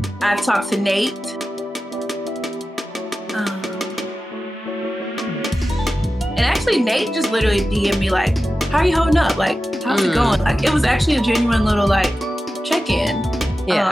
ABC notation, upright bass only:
X:1
M:4/4
L:1/8
Q:"Swing 16ths" 1/4=175
K:Edor
V:1 name="Upright bass" clef=bass
E,,,3 B,,, A,,, B,,, E,,, z | z3 B,,, E,,, E,,,2 F,,, | F,,,3 C,, B,,, C,, F,,, z | z8 |
E,,,3 B,,, A,,, B,,, E,,, z | z3 B,,, E,,, B,,, G,,, z | F,,,3 C,, B,,, C,, F,,, z | z3 C,, F,,, C,, C,, F,,, |
B,,,3 F,,, E,, F,,, B,,, z | z3 F,,, B,,, F,,, D,, z |]